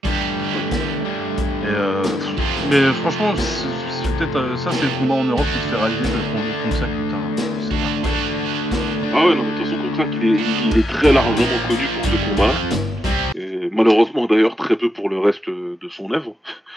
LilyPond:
<<
  \new Staff \with { instrumentName = "Overdriven electric guitar" } { \time 4/4 \key d \dorian \tempo 4 = 90 <g a d' g'>2.~ <g a d' g'>8 <f a c' f'>8~ | <f a c' f'>2. <f a c' f'>8 r8 | <d a d' fis'>2.~ <d a d' fis'>8 <d a d' fis'>8 | <d a d' fis'>2.~ <d a d' fis'>8 <d a d' fis'>8 |
r8 <g, d g>8 <bes, f bes>4 <g, d g>8 <f c' f'>8 <g, d>8 <c g c'>8 | }
  \new Staff \with { instrumentName = "Distorted electric guitar" } { \clef bass \time 4/4 \key d \dorian <g, d g>4. <g, d g>2 <f, c f>8~ | <f, c f>4 <f, c f>2~ <f, c f>8 r8 | <d a d'>4. <d a d'>2~ <d a d'>8 | <d a d'>4. <d a d'>2~ <d a d'>8 |
r8 <g, d g>8 <bes, f bes>4 <g, d g>8 <f c' f'>8 <g, d>8 <c g c'>8 | }
  \new Staff \with { instrumentName = "Double bass" } { \clef bass \time 4/4 \key d \dorian r1 | r1 | r1 | r1 |
r8 g,,8 bes,,4 g,,8 f,8 g,,8 c,8 | }
  \new DrumStaff \with { instrumentName = "Drums" } \drummode { \time 4/4 <hh bd>4 <hh bd sn>4 <hh bd>4 <hh sn>8 bd16 sn16 | hh4 <hh bd sn>4 <hh bd>4 <hh sn>4 | <hh bd>4 <hh bd sn>4 <hh bd>4 <hh sn>8 bd8 | <hh bd>4 <hh bd sn>4 r4 r4 |
<cymc bd>8 <hh bd>8 <hh sn>8 hh8 <hh bd>8 <hh bd>8 <hh sn>8 <hh bd>8 | }
>>